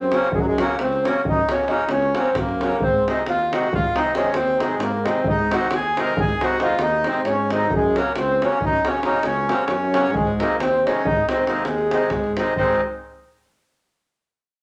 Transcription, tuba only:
0.00 0.15 F#2 loud
0.34 0.61 F#2 loud
0.80 1.08 C#2 loud
1.27 1.40 F#2 loud
1.88 2.15 C#2 loud
2.33 2.81 F#2 loud
2.79 3.07 G#2 loud
3.25 3.53 D#2 medium
3.72 3.86 G#2 medium
4.32 4.60 D#2 loud
4.78 5.06 G#2 loud
5.25 5.52 G#2 loud
5.70 5.98 D#2 loud
6.17 6.31 G#2 loud
6.78 7.06 D#2 loud
7.23 7.71 G#2 loud
7.70 7.97 F#2 loud
8.16 8.44 C#2 loud
8.62 8.76 F#2 loud
9.23 9.50 C#2 loud
9.68 10.14 F#2 loud
10.13 10.41 G#2 loud
10.58 10.86 D#2 loud
11.05 11.19 G#2 loud
11.66 11.93 D#2 loud
12.12 12.40 G#2 medium
12.58 12.82 G#1 loud

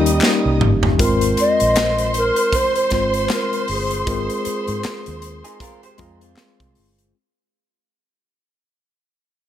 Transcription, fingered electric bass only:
0.00 0.19 D#2 loud
0.46 0.60 C2 medium
0.62 0.96 G1 medium
1.00 1.34 G#1 loud
1.62 2.30 A#1 medium
2.92 3.26 G#1 loud
3.69 4.03 G1 medium
4.07 4.27 G#1 loud
4.47 muted fingered electric bass stroke soft
4.68 4.83 G#2 loud
4.85 muted fingered electric bass stroke soft
5.08 5.42 D#2 loud
5.99 6.34 F2 medium
6.61 6.75 C2 medium
6.78 7.12 G1 medium

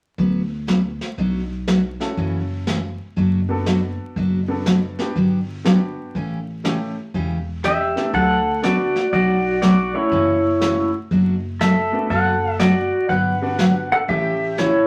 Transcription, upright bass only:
0.18 0.98 D2 medium
1.18 1.98 B1 medium
2.17 2.97 F#1 medium
3.17 3.96 F#1 medium
4.16 4.96 F#1 medium
5.16 5.95 G1 medium
6.15 6.94 A1 medium
7.14 7.94 E1 medium
8.13 8.93 D2 medium
9.13 9.92 B1 loud
10.12 10.91 F#1 medium
11.11 11.90 F#1 medium
12.10 12.90 F#1 medium
13.09 13.89 G1 medium
14.08 14.86 A1 loud

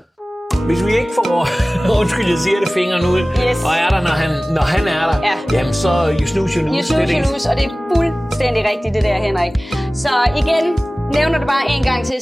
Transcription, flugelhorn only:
0.19 0.56 G#4 medium
0.55 1.26 A#4 medium
1.24 1.95 B4 medium
1.96 2.68 B4 loud
2.67 3.03 D#5 medium
3.01 3.75 C5 loud
3.73 5.41 D#5 medium
5.42 5.51 C#5 medium
5.50 6.22 D5 medium
6.20 6.93 A#4 medium
6.92 7.26 G4 medium
7.28 8.34 G#4 medium
8.32 8.87 D#5 medium
9.04 9.44 C5 medium
9.74 9.89 G4 medium
10.09 11.17 G#4 medium
11.15 11.51 B4 medium
11.50 11.61 D5 medium
11.59 11.71 B4 medium
11.70 11.79 A#4 medium
11.78 11.87 B4 medium
11.86 12.10 C5 medium

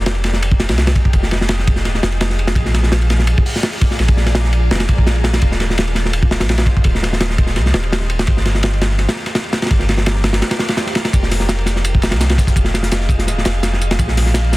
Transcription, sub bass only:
0.00 0.71 F1 loud
0.69 0.94 C2 loud
1.13 1.86 F1 loud
1.85 2.01 D#1 medium
2.03 2.55 F1 loud
2.56 3.35 A#1 loud
3.99 4.70 A#1 loud
4.71 4.87 F1 medium
4.89 5.41 A#1 medium
5.42 6.42 D#1 loud
6.41 6.66 A#1 loud
6.85 7.58 D#1 loud
7.57 7.73 C2 medium
7.74 8.27 D#1 medium
8.28 9.07 G1 loud
9.71 10.42 G1 loud
11.13 12.14 F1 loud
12.12 12.37 C2 loud
12.56 13.29 F1 loud
13.28 13.44 D#1 medium
13.46 13.98 F1 loud
13.99 14.56 A#1 loud

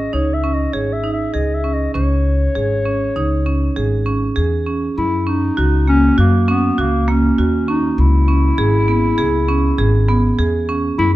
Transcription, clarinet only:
0.00 0.15 D#5 medium
0.13 0.35 C#5 medium
0.34 0.55 E5 medium
0.54 0.75 D#5 medium
0.73 0.94 C#5 medium
0.93 1.13 E5 medium
1.13 1.35 E5 medium
1.33 1.56 D#5 medium
1.54 1.75 E5 medium
1.73 1.94 D#5 medium
1.94 4.32 C#5 medium
4.98 5.30 E4 loud
5.29 5.88 D#4 loud
5.88 6.16 C#4 loud
6.20 6.47 A#3 medium
6.50 6.82 B3 medium
6.80 7.11 A#3 loud
7.10 7.69 C#4 medium
7.70 8.01 D#4 loud
8.00 10.40 E4 loud
10.98 11.12 E4 loud

